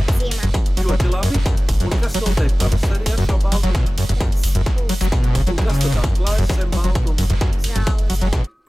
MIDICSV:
0, 0, Header, 1, 4, 480
1, 0, Start_track
1, 0, Tempo, 458015
1, 567, Time_signature, 4, 2, 24, 8
1, 8885, End_track
2, 0, Start_track
2, 0, Title_t, "Acid bass"
2, 0, Program_c, 0, 38
2, 87, Note_on_c, 0, 42, 83
2, 187, Note_off_c, 0, 42, 0
2, 448, Note_on_c, 0, 42, 77
2, 514, Note_off_c, 0, 42, 0
2, 567, Note_on_c, 0, 54, 83
2, 607, Note_off_c, 0, 54, 0
2, 807, Note_on_c, 0, 54, 99
2, 847, Note_off_c, 0, 54, 0
2, 929, Note_on_c, 0, 54, 106
2, 994, Note_off_c, 0, 54, 0
2, 1047, Note_on_c, 0, 47, 87
2, 1147, Note_off_c, 0, 47, 0
2, 1287, Note_on_c, 0, 42, 79
2, 1354, Note_off_c, 0, 42, 0
2, 1408, Note_on_c, 0, 42, 102
2, 1447, Note_off_c, 0, 42, 0
2, 1526, Note_on_c, 0, 42, 86
2, 1627, Note_off_c, 0, 42, 0
2, 1888, Note_on_c, 0, 42, 74
2, 1954, Note_off_c, 0, 42, 0
2, 2007, Note_on_c, 0, 54, 82
2, 2047, Note_off_c, 0, 54, 0
2, 2247, Note_on_c, 0, 54, 108
2, 2287, Note_off_c, 0, 54, 0
2, 2369, Note_on_c, 0, 54, 103
2, 2434, Note_off_c, 0, 54, 0
2, 2487, Note_on_c, 0, 47, 83
2, 2588, Note_off_c, 0, 47, 0
2, 2728, Note_on_c, 0, 42, 78
2, 2794, Note_off_c, 0, 42, 0
2, 2849, Note_on_c, 0, 42, 104
2, 2888, Note_off_c, 0, 42, 0
2, 2968, Note_on_c, 0, 42, 87
2, 3068, Note_off_c, 0, 42, 0
2, 3329, Note_on_c, 0, 42, 79
2, 3394, Note_off_c, 0, 42, 0
2, 3448, Note_on_c, 0, 54, 84
2, 3488, Note_off_c, 0, 54, 0
2, 3687, Note_on_c, 0, 54, 99
2, 3727, Note_off_c, 0, 54, 0
2, 3808, Note_on_c, 0, 54, 104
2, 3874, Note_off_c, 0, 54, 0
2, 3927, Note_on_c, 0, 47, 84
2, 4027, Note_off_c, 0, 47, 0
2, 4168, Note_on_c, 0, 42, 78
2, 4234, Note_off_c, 0, 42, 0
2, 4289, Note_on_c, 0, 42, 105
2, 4328, Note_off_c, 0, 42, 0
2, 4407, Note_on_c, 0, 42, 83
2, 4507, Note_off_c, 0, 42, 0
2, 4768, Note_on_c, 0, 42, 79
2, 4834, Note_off_c, 0, 42, 0
2, 4887, Note_on_c, 0, 54, 87
2, 4927, Note_off_c, 0, 54, 0
2, 5128, Note_on_c, 0, 54, 107
2, 5167, Note_off_c, 0, 54, 0
2, 5248, Note_on_c, 0, 54, 105
2, 5314, Note_off_c, 0, 54, 0
2, 5368, Note_on_c, 0, 47, 82
2, 5607, Note_on_c, 0, 49, 79
2, 5623, Note_off_c, 0, 47, 0
2, 5674, Note_off_c, 0, 49, 0
2, 5729, Note_on_c, 0, 54, 76
2, 5768, Note_off_c, 0, 54, 0
2, 5847, Note_on_c, 0, 54, 82
2, 5914, Note_off_c, 0, 54, 0
2, 5969, Note_on_c, 0, 49, 77
2, 6208, Note_on_c, 0, 42, 101
2, 6223, Note_off_c, 0, 49, 0
2, 6273, Note_off_c, 0, 42, 0
2, 6326, Note_on_c, 0, 42, 84
2, 6427, Note_off_c, 0, 42, 0
2, 6688, Note_on_c, 0, 42, 76
2, 6754, Note_off_c, 0, 42, 0
2, 6806, Note_on_c, 0, 54, 86
2, 6847, Note_off_c, 0, 54, 0
2, 7046, Note_on_c, 0, 54, 103
2, 7087, Note_off_c, 0, 54, 0
2, 7168, Note_on_c, 0, 54, 103
2, 7234, Note_off_c, 0, 54, 0
2, 7287, Note_on_c, 0, 47, 84
2, 7387, Note_off_c, 0, 47, 0
2, 7527, Note_on_c, 0, 42, 80
2, 7594, Note_off_c, 0, 42, 0
2, 7648, Note_on_c, 0, 42, 98
2, 7688, Note_off_c, 0, 42, 0
2, 7766, Note_on_c, 0, 42, 86
2, 7867, Note_off_c, 0, 42, 0
2, 8127, Note_on_c, 0, 42, 80
2, 8193, Note_off_c, 0, 42, 0
2, 8246, Note_on_c, 0, 54, 81
2, 8287, Note_off_c, 0, 54, 0
2, 8485, Note_on_c, 0, 54, 102
2, 8526, Note_off_c, 0, 54, 0
2, 8607, Note_on_c, 0, 54, 104
2, 8673, Note_off_c, 0, 54, 0
2, 8725, Note_on_c, 0, 47, 86
2, 8826, Note_off_c, 0, 47, 0
2, 8885, End_track
3, 0, Start_track
3, 0, Title_t, "Sub bass"
3, 0, Program_c, 1, 38
3, 209, Note_on_c, 1, 30, 82
3, 325, Note_off_c, 1, 30, 0
3, 449, Note_on_c, 1, 30, 82
3, 565, Note_off_c, 1, 30, 0
3, 807, Note_on_c, 1, 30, 102
3, 923, Note_off_c, 1, 30, 0
3, 929, Note_on_c, 1, 30, 86
3, 1045, Note_off_c, 1, 30, 0
3, 1169, Note_on_c, 1, 30, 74
3, 1285, Note_off_c, 1, 30, 0
3, 1409, Note_on_c, 1, 30, 84
3, 1525, Note_off_c, 1, 30, 0
3, 1767, Note_on_c, 1, 30, 102
3, 1886, Note_off_c, 1, 30, 0
3, 1890, Note_on_c, 1, 30, 83
3, 2006, Note_off_c, 1, 30, 0
3, 2130, Note_on_c, 1, 30, 78
3, 2245, Note_off_c, 1, 30, 0
3, 2369, Note_on_c, 1, 30, 84
3, 2485, Note_off_c, 1, 30, 0
3, 2727, Note_on_c, 1, 30, 103
3, 2843, Note_off_c, 1, 30, 0
3, 2849, Note_on_c, 1, 30, 88
3, 2965, Note_off_c, 1, 30, 0
3, 3089, Note_on_c, 1, 30, 77
3, 3205, Note_off_c, 1, 30, 0
3, 3329, Note_on_c, 1, 30, 85
3, 3445, Note_off_c, 1, 30, 0
3, 3687, Note_on_c, 1, 30, 101
3, 3801, Note_off_c, 1, 30, 0
3, 3808, Note_on_c, 1, 30, 87
3, 3924, Note_off_c, 1, 30, 0
3, 4049, Note_on_c, 1, 30, 78
3, 4165, Note_off_c, 1, 30, 0
3, 4289, Note_on_c, 1, 30, 82
3, 4405, Note_off_c, 1, 30, 0
3, 4647, Note_on_c, 1, 30, 103
3, 4763, Note_off_c, 1, 30, 0
3, 4769, Note_on_c, 1, 30, 87
3, 4885, Note_off_c, 1, 30, 0
3, 5008, Note_on_c, 1, 30, 77
3, 5125, Note_off_c, 1, 30, 0
3, 5248, Note_on_c, 1, 30, 85
3, 5365, Note_off_c, 1, 30, 0
3, 5607, Note_on_c, 1, 30, 103
3, 5722, Note_off_c, 1, 30, 0
3, 5728, Note_on_c, 1, 30, 87
3, 5845, Note_off_c, 1, 30, 0
3, 5968, Note_on_c, 1, 30, 79
3, 6085, Note_off_c, 1, 30, 0
3, 6208, Note_on_c, 1, 30, 79
3, 6325, Note_off_c, 1, 30, 0
3, 6566, Note_on_c, 1, 30, 104
3, 6681, Note_off_c, 1, 30, 0
3, 6688, Note_on_c, 1, 30, 86
3, 6804, Note_off_c, 1, 30, 0
3, 6928, Note_on_c, 1, 30, 78
3, 7044, Note_off_c, 1, 30, 0
3, 7168, Note_on_c, 1, 30, 84
3, 7285, Note_off_c, 1, 30, 0
3, 7527, Note_on_c, 1, 30, 103
3, 7641, Note_off_c, 1, 30, 0
3, 7648, Note_on_c, 1, 30, 83
3, 7764, Note_off_c, 1, 30, 0
3, 7888, Note_on_c, 1, 30, 81
3, 8004, Note_off_c, 1, 30, 0
3, 8129, Note_on_c, 1, 30, 83
3, 8245, Note_off_c, 1, 30, 0
3, 8487, Note_on_c, 1, 30, 103
3, 8602, Note_off_c, 1, 30, 0
3, 8608, Note_on_c, 1, 30, 87
3, 8725, Note_off_c, 1, 30, 0
3, 8849, Note_on_c, 1, 30, 79
3, 8885, Note_off_c, 1, 30, 0
3, 8885, End_track
4, 0, Start_track
4, 0, Title_t, "Drums"
4, 87, Note_on_c, 9, 36, 121
4, 87, Note_on_c, 9, 38, 120
4, 87, Note_on_c, 9, 54, 93
4, 89, Note_on_c, 9, 42, 97
4, 192, Note_off_c, 9, 36, 0
4, 192, Note_off_c, 9, 38, 0
4, 192, Note_off_c, 9, 54, 0
4, 193, Note_off_c, 9, 42, 0
4, 210, Note_on_c, 9, 42, 57
4, 315, Note_off_c, 9, 42, 0
4, 327, Note_on_c, 9, 54, 70
4, 329, Note_on_c, 9, 46, 109
4, 329, Note_on_c, 9, 51, 86
4, 432, Note_off_c, 9, 54, 0
4, 434, Note_off_c, 9, 46, 0
4, 434, Note_off_c, 9, 51, 0
4, 450, Note_on_c, 9, 42, 56
4, 555, Note_off_c, 9, 42, 0
4, 567, Note_on_c, 9, 36, 127
4, 567, Note_on_c, 9, 54, 94
4, 569, Note_on_c, 9, 42, 96
4, 672, Note_off_c, 9, 36, 0
4, 672, Note_off_c, 9, 54, 0
4, 674, Note_off_c, 9, 42, 0
4, 690, Note_on_c, 9, 42, 59
4, 795, Note_off_c, 9, 42, 0
4, 807, Note_on_c, 9, 54, 67
4, 809, Note_on_c, 9, 46, 118
4, 809, Note_on_c, 9, 51, 84
4, 912, Note_off_c, 9, 54, 0
4, 914, Note_off_c, 9, 46, 0
4, 914, Note_off_c, 9, 51, 0
4, 930, Note_on_c, 9, 42, 55
4, 1035, Note_off_c, 9, 42, 0
4, 1047, Note_on_c, 9, 36, 122
4, 1047, Note_on_c, 9, 38, 122
4, 1047, Note_on_c, 9, 54, 88
4, 1049, Note_on_c, 9, 42, 102
4, 1152, Note_off_c, 9, 36, 0
4, 1152, Note_off_c, 9, 38, 0
4, 1152, Note_off_c, 9, 54, 0
4, 1154, Note_off_c, 9, 42, 0
4, 1170, Note_on_c, 9, 42, 57
4, 1275, Note_off_c, 9, 42, 0
4, 1287, Note_on_c, 9, 54, 73
4, 1288, Note_on_c, 9, 46, 110
4, 1288, Note_on_c, 9, 51, 81
4, 1392, Note_off_c, 9, 54, 0
4, 1393, Note_off_c, 9, 46, 0
4, 1393, Note_off_c, 9, 51, 0
4, 1409, Note_on_c, 9, 38, 54
4, 1409, Note_on_c, 9, 42, 57
4, 1514, Note_off_c, 9, 38, 0
4, 1514, Note_off_c, 9, 42, 0
4, 1527, Note_on_c, 9, 36, 126
4, 1527, Note_on_c, 9, 42, 99
4, 1528, Note_on_c, 9, 54, 94
4, 1632, Note_off_c, 9, 36, 0
4, 1632, Note_off_c, 9, 42, 0
4, 1632, Note_off_c, 9, 54, 0
4, 1649, Note_on_c, 9, 42, 57
4, 1754, Note_off_c, 9, 42, 0
4, 1767, Note_on_c, 9, 36, 66
4, 1767, Note_on_c, 9, 54, 70
4, 1768, Note_on_c, 9, 46, 114
4, 1768, Note_on_c, 9, 51, 83
4, 1872, Note_off_c, 9, 36, 0
4, 1872, Note_off_c, 9, 54, 0
4, 1873, Note_off_c, 9, 46, 0
4, 1873, Note_off_c, 9, 51, 0
4, 1888, Note_on_c, 9, 42, 57
4, 1993, Note_off_c, 9, 42, 0
4, 2007, Note_on_c, 9, 36, 127
4, 2007, Note_on_c, 9, 42, 97
4, 2008, Note_on_c, 9, 38, 124
4, 2008, Note_on_c, 9, 54, 92
4, 2112, Note_off_c, 9, 36, 0
4, 2112, Note_off_c, 9, 42, 0
4, 2113, Note_off_c, 9, 38, 0
4, 2113, Note_off_c, 9, 54, 0
4, 2128, Note_on_c, 9, 42, 59
4, 2129, Note_off_c, 9, 42, 0
4, 2129, Note_on_c, 9, 42, 46
4, 2233, Note_off_c, 9, 42, 0
4, 2247, Note_on_c, 9, 46, 112
4, 2247, Note_on_c, 9, 51, 86
4, 2247, Note_on_c, 9, 54, 71
4, 2351, Note_off_c, 9, 46, 0
4, 2351, Note_off_c, 9, 51, 0
4, 2352, Note_off_c, 9, 54, 0
4, 2369, Note_on_c, 9, 38, 60
4, 2369, Note_on_c, 9, 46, 68
4, 2473, Note_off_c, 9, 38, 0
4, 2473, Note_off_c, 9, 46, 0
4, 2487, Note_on_c, 9, 36, 127
4, 2487, Note_on_c, 9, 42, 97
4, 2487, Note_on_c, 9, 54, 92
4, 2592, Note_off_c, 9, 36, 0
4, 2592, Note_off_c, 9, 42, 0
4, 2592, Note_off_c, 9, 54, 0
4, 2609, Note_on_c, 9, 42, 56
4, 2714, Note_off_c, 9, 42, 0
4, 2726, Note_on_c, 9, 46, 117
4, 2726, Note_on_c, 9, 51, 79
4, 2728, Note_on_c, 9, 38, 37
4, 2728, Note_on_c, 9, 54, 69
4, 2831, Note_off_c, 9, 46, 0
4, 2831, Note_off_c, 9, 51, 0
4, 2833, Note_off_c, 9, 38, 0
4, 2833, Note_off_c, 9, 54, 0
4, 2849, Note_on_c, 9, 42, 54
4, 2954, Note_off_c, 9, 42, 0
4, 2967, Note_on_c, 9, 36, 127
4, 2968, Note_on_c, 9, 38, 119
4, 2968, Note_on_c, 9, 42, 98
4, 2968, Note_on_c, 9, 54, 90
4, 3072, Note_off_c, 9, 36, 0
4, 3072, Note_off_c, 9, 38, 0
4, 3072, Note_off_c, 9, 42, 0
4, 3072, Note_off_c, 9, 54, 0
4, 3089, Note_on_c, 9, 42, 56
4, 3194, Note_off_c, 9, 42, 0
4, 3207, Note_on_c, 9, 36, 66
4, 3208, Note_on_c, 9, 46, 110
4, 3208, Note_on_c, 9, 51, 79
4, 3208, Note_on_c, 9, 54, 74
4, 3312, Note_off_c, 9, 36, 0
4, 3312, Note_off_c, 9, 46, 0
4, 3312, Note_off_c, 9, 51, 0
4, 3312, Note_off_c, 9, 54, 0
4, 3328, Note_on_c, 9, 42, 55
4, 3433, Note_off_c, 9, 42, 0
4, 3447, Note_on_c, 9, 36, 127
4, 3447, Note_on_c, 9, 42, 91
4, 3448, Note_on_c, 9, 54, 93
4, 3551, Note_off_c, 9, 36, 0
4, 3552, Note_off_c, 9, 42, 0
4, 3552, Note_off_c, 9, 54, 0
4, 3569, Note_on_c, 9, 42, 54
4, 3674, Note_off_c, 9, 42, 0
4, 3687, Note_on_c, 9, 46, 113
4, 3687, Note_on_c, 9, 51, 79
4, 3687, Note_on_c, 9, 54, 70
4, 3792, Note_off_c, 9, 46, 0
4, 3792, Note_off_c, 9, 51, 0
4, 3792, Note_off_c, 9, 54, 0
4, 3809, Note_on_c, 9, 38, 40
4, 3809, Note_on_c, 9, 42, 56
4, 3913, Note_off_c, 9, 42, 0
4, 3914, Note_off_c, 9, 38, 0
4, 3927, Note_on_c, 9, 36, 127
4, 3927, Note_on_c, 9, 38, 126
4, 3927, Note_on_c, 9, 42, 97
4, 3927, Note_on_c, 9, 54, 95
4, 4032, Note_off_c, 9, 36, 0
4, 4032, Note_off_c, 9, 38, 0
4, 4032, Note_off_c, 9, 42, 0
4, 4032, Note_off_c, 9, 54, 0
4, 4049, Note_on_c, 9, 42, 57
4, 4154, Note_off_c, 9, 42, 0
4, 4167, Note_on_c, 9, 46, 121
4, 4167, Note_on_c, 9, 51, 80
4, 4167, Note_on_c, 9, 54, 70
4, 4272, Note_off_c, 9, 46, 0
4, 4272, Note_off_c, 9, 51, 0
4, 4272, Note_off_c, 9, 54, 0
4, 4289, Note_on_c, 9, 42, 57
4, 4394, Note_off_c, 9, 42, 0
4, 4407, Note_on_c, 9, 36, 127
4, 4407, Note_on_c, 9, 42, 93
4, 4407, Note_on_c, 9, 54, 92
4, 4511, Note_off_c, 9, 36, 0
4, 4512, Note_off_c, 9, 42, 0
4, 4512, Note_off_c, 9, 54, 0
4, 4529, Note_on_c, 9, 42, 52
4, 4634, Note_off_c, 9, 42, 0
4, 4647, Note_on_c, 9, 54, 68
4, 4648, Note_on_c, 9, 46, 114
4, 4648, Note_on_c, 9, 51, 78
4, 4752, Note_off_c, 9, 54, 0
4, 4753, Note_off_c, 9, 46, 0
4, 4753, Note_off_c, 9, 51, 0
4, 4769, Note_on_c, 9, 42, 51
4, 4874, Note_off_c, 9, 42, 0
4, 4887, Note_on_c, 9, 36, 127
4, 4887, Note_on_c, 9, 38, 120
4, 4887, Note_on_c, 9, 42, 97
4, 4887, Note_on_c, 9, 54, 90
4, 4991, Note_off_c, 9, 36, 0
4, 4991, Note_off_c, 9, 38, 0
4, 4991, Note_off_c, 9, 54, 0
4, 4992, Note_off_c, 9, 42, 0
4, 5009, Note_on_c, 9, 42, 56
4, 5114, Note_off_c, 9, 42, 0
4, 5127, Note_on_c, 9, 46, 112
4, 5127, Note_on_c, 9, 51, 76
4, 5127, Note_on_c, 9, 54, 72
4, 5231, Note_off_c, 9, 54, 0
4, 5232, Note_off_c, 9, 46, 0
4, 5232, Note_off_c, 9, 51, 0
4, 5248, Note_on_c, 9, 38, 55
4, 5249, Note_on_c, 9, 42, 56
4, 5353, Note_off_c, 9, 38, 0
4, 5354, Note_off_c, 9, 42, 0
4, 5367, Note_on_c, 9, 36, 127
4, 5367, Note_on_c, 9, 54, 93
4, 5368, Note_on_c, 9, 42, 91
4, 5472, Note_off_c, 9, 36, 0
4, 5472, Note_off_c, 9, 54, 0
4, 5473, Note_off_c, 9, 42, 0
4, 5489, Note_on_c, 9, 42, 54
4, 5594, Note_off_c, 9, 42, 0
4, 5607, Note_on_c, 9, 36, 66
4, 5607, Note_on_c, 9, 54, 72
4, 5608, Note_on_c, 9, 46, 112
4, 5608, Note_on_c, 9, 51, 74
4, 5712, Note_off_c, 9, 36, 0
4, 5712, Note_off_c, 9, 54, 0
4, 5713, Note_off_c, 9, 46, 0
4, 5713, Note_off_c, 9, 51, 0
4, 5729, Note_on_c, 9, 42, 53
4, 5834, Note_off_c, 9, 42, 0
4, 5847, Note_on_c, 9, 36, 127
4, 5847, Note_on_c, 9, 38, 122
4, 5847, Note_on_c, 9, 54, 93
4, 5848, Note_on_c, 9, 42, 91
4, 5951, Note_off_c, 9, 38, 0
4, 5951, Note_off_c, 9, 54, 0
4, 5952, Note_off_c, 9, 36, 0
4, 5952, Note_off_c, 9, 42, 0
4, 5968, Note_on_c, 9, 42, 45
4, 5969, Note_off_c, 9, 42, 0
4, 5969, Note_on_c, 9, 42, 54
4, 6074, Note_off_c, 9, 42, 0
4, 6087, Note_on_c, 9, 46, 114
4, 6087, Note_on_c, 9, 51, 78
4, 6087, Note_on_c, 9, 54, 70
4, 6192, Note_off_c, 9, 46, 0
4, 6192, Note_off_c, 9, 51, 0
4, 6192, Note_off_c, 9, 54, 0
4, 6208, Note_on_c, 9, 38, 60
4, 6209, Note_on_c, 9, 46, 67
4, 6313, Note_off_c, 9, 38, 0
4, 6314, Note_off_c, 9, 46, 0
4, 6327, Note_on_c, 9, 36, 122
4, 6327, Note_on_c, 9, 42, 88
4, 6327, Note_on_c, 9, 54, 94
4, 6431, Note_off_c, 9, 54, 0
4, 6432, Note_off_c, 9, 36, 0
4, 6432, Note_off_c, 9, 42, 0
4, 6448, Note_on_c, 9, 42, 53
4, 6553, Note_off_c, 9, 42, 0
4, 6567, Note_on_c, 9, 38, 37
4, 6567, Note_on_c, 9, 46, 109
4, 6567, Note_on_c, 9, 51, 77
4, 6567, Note_on_c, 9, 54, 68
4, 6672, Note_off_c, 9, 38, 0
4, 6672, Note_off_c, 9, 46, 0
4, 6672, Note_off_c, 9, 51, 0
4, 6672, Note_off_c, 9, 54, 0
4, 6689, Note_on_c, 9, 42, 48
4, 6794, Note_off_c, 9, 42, 0
4, 6806, Note_on_c, 9, 38, 118
4, 6806, Note_on_c, 9, 54, 91
4, 6807, Note_on_c, 9, 36, 118
4, 6807, Note_on_c, 9, 42, 90
4, 6911, Note_off_c, 9, 38, 0
4, 6911, Note_off_c, 9, 54, 0
4, 6912, Note_off_c, 9, 36, 0
4, 6912, Note_off_c, 9, 42, 0
4, 6929, Note_on_c, 9, 42, 52
4, 7034, Note_off_c, 9, 42, 0
4, 7047, Note_on_c, 9, 36, 63
4, 7047, Note_on_c, 9, 46, 110
4, 7047, Note_on_c, 9, 51, 75
4, 7047, Note_on_c, 9, 54, 70
4, 7152, Note_off_c, 9, 36, 0
4, 7152, Note_off_c, 9, 46, 0
4, 7152, Note_off_c, 9, 51, 0
4, 7152, Note_off_c, 9, 54, 0
4, 7169, Note_on_c, 9, 42, 52
4, 7273, Note_off_c, 9, 42, 0
4, 7287, Note_on_c, 9, 36, 125
4, 7287, Note_on_c, 9, 42, 88
4, 7287, Note_on_c, 9, 54, 94
4, 7391, Note_off_c, 9, 42, 0
4, 7392, Note_off_c, 9, 36, 0
4, 7392, Note_off_c, 9, 54, 0
4, 7409, Note_on_c, 9, 42, 53
4, 7514, Note_off_c, 9, 42, 0
4, 7527, Note_on_c, 9, 46, 110
4, 7527, Note_on_c, 9, 51, 78
4, 7527, Note_on_c, 9, 54, 71
4, 7632, Note_off_c, 9, 46, 0
4, 7632, Note_off_c, 9, 51, 0
4, 7632, Note_off_c, 9, 54, 0
4, 7648, Note_on_c, 9, 42, 50
4, 7649, Note_on_c, 9, 38, 40
4, 7753, Note_off_c, 9, 38, 0
4, 7753, Note_off_c, 9, 42, 0
4, 7766, Note_on_c, 9, 42, 90
4, 7767, Note_on_c, 9, 36, 126
4, 7767, Note_on_c, 9, 38, 125
4, 7767, Note_on_c, 9, 54, 91
4, 7871, Note_off_c, 9, 42, 0
4, 7872, Note_off_c, 9, 36, 0
4, 7872, Note_off_c, 9, 38, 0
4, 7872, Note_off_c, 9, 54, 0
4, 7889, Note_on_c, 9, 42, 52
4, 7994, Note_off_c, 9, 42, 0
4, 8006, Note_on_c, 9, 46, 110
4, 8006, Note_on_c, 9, 51, 79
4, 8008, Note_on_c, 9, 54, 68
4, 8111, Note_off_c, 9, 46, 0
4, 8111, Note_off_c, 9, 51, 0
4, 8113, Note_off_c, 9, 54, 0
4, 8128, Note_on_c, 9, 42, 51
4, 8233, Note_off_c, 9, 42, 0
4, 8246, Note_on_c, 9, 42, 91
4, 8247, Note_on_c, 9, 36, 121
4, 8248, Note_on_c, 9, 54, 94
4, 8351, Note_off_c, 9, 42, 0
4, 8352, Note_off_c, 9, 36, 0
4, 8353, Note_off_c, 9, 54, 0
4, 8368, Note_on_c, 9, 42, 52
4, 8473, Note_off_c, 9, 42, 0
4, 8486, Note_on_c, 9, 46, 107
4, 8486, Note_on_c, 9, 51, 82
4, 8488, Note_on_c, 9, 54, 71
4, 8591, Note_off_c, 9, 46, 0
4, 8591, Note_off_c, 9, 51, 0
4, 8592, Note_off_c, 9, 54, 0
4, 8609, Note_on_c, 9, 42, 49
4, 8713, Note_off_c, 9, 42, 0
4, 8727, Note_on_c, 9, 36, 119
4, 8727, Note_on_c, 9, 38, 115
4, 8727, Note_on_c, 9, 42, 91
4, 8727, Note_on_c, 9, 54, 90
4, 8832, Note_off_c, 9, 36, 0
4, 8832, Note_off_c, 9, 38, 0
4, 8832, Note_off_c, 9, 42, 0
4, 8832, Note_off_c, 9, 54, 0
4, 8848, Note_on_c, 9, 42, 50
4, 8885, Note_off_c, 9, 42, 0
4, 8885, End_track
0, 0, End_of_file